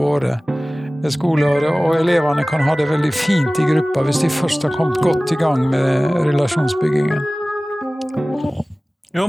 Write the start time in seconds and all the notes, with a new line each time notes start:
0.48 D3 A3 C4 F#4
1.37 D5
1.55 C5
1.88 E4
2.07 A4
2.42 C5
2.59 B4
2.93 A4
3.13 B4
3.46 F#4
3.99 D4
4.14 D3 A3 C4 F#4
4.50 D4
4.68 F#4
5.01 D3 A3 C4 F#4
5.21 G#4
5.55 A4
5.71 F#4
6.06 F4
6.51 F4
6.58 F#4
7.10 G#4
7.81 C4
8.17 D3 A3 C4 F#4
8.34 D4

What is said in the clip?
året, skoleåret, og elevene kan ha det veldig fint i gruppa hvis de først har kommet godt i gang med relasjonsbyggingen. Jo,